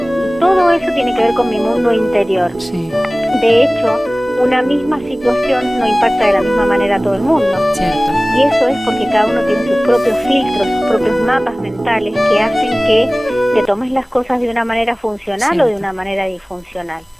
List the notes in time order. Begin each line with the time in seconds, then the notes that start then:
Already playing: B3 C#4 A4
0.01 E2 C#5
0.22 B3 C#4 A4
0.41 B3 C#4 A4 C#5
0.59 B2 D5
0.80 B3 D4 F#4 E5
0.99 B3 D4 F#4 F#5
1.18 F#2 G#5
1.38 B3 D4 F#4 F#5
1.53 B3 D4 E5
1.57 F#4 D5
1.76 E2 B4
1.96 B3 E4 G#4
2.15 B3 E4 G#4
2.34 B1
2.54 B3 E4 G#4
2.73 B3 E4 G#4
2.90 D2 D5
3.11 D4 E4 A4 E5
3.29 D4 E4 A4 F#5
3.49 A1 E5
3.70 D4 E4 A4
3.87 D4 E4 A4 D5
4.05 B2 B4
4.26 B3 D4 A4
4.45 B3 D4 A4
4.64 F#2
4.84 B3 D4 A4
5.02 B3 D4 A4
5.22 B2 D5
5.43 B3 D4 F#4 E5
5.61 B3 D4 F#4 F#5
5.80 F#2 G#5
6.00 B3 D4 F#4 F#5
6.20 B3 D4 F#4 D5
6.38 E2 B4
6.59 B3 E4 G#4
6.77 B3 E4 G#4
6.97 B1
7.17 B3 E4 G#4
7.36 B3 E4 G#4 C#5
7.53 D2 D5
7.75 D4 E4 A4 F#5
7.92 D4 E4 A4 G#5
8.11 A1 A5
8.33 D4 E4 A4
8.50 D4 E4 A4 E5
8.69 A2 F#5
8.90 B3 C#4 A4
9.08 B3 C#4 A4 E5
9.27 E2 C#5
9.46 B3 C#4 A4 D5
9.65 B3 C#4 A4 C#5
9.84 B2 D5
10.04 B3 D4 F#4 E5
10.23 B3 D4 F#4 F#5
10.42 F#2 G#5
10.62 B3 D4 F#4 F#5
10.82 B3 D4 F#4 D5
10.92 C#5
10.99 E2 B4
11.21 B3 E4 G#4
11.39 B3 E4 G#4
11.58 B1
11.78 B3 E4 G#4
11.97 B3 E4 G#4
12.14 D2 D5
12.35 D4 E4 A4 E5
12.54 D4 E4 A4 F#5
12.65 F#5
12.72 A1 E5
12.92 D4 E4 A4
13.06 E5
13.11 D4 E4 A4 D5
13.24 C#5
13.29 B2 B4
13.51 B3 D4 A4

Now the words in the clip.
Y todo eso tiene que ver con mi mundo interior. Sí. De hecho, una misma situación no impacta de la misma manera a todo el mundo. Cierto. Y eso es porque cada uno tiene sus propios filtros, sus propios mapas mentales que hacen que te tomes las cosas de una manera funcional o de una manera disfuncional.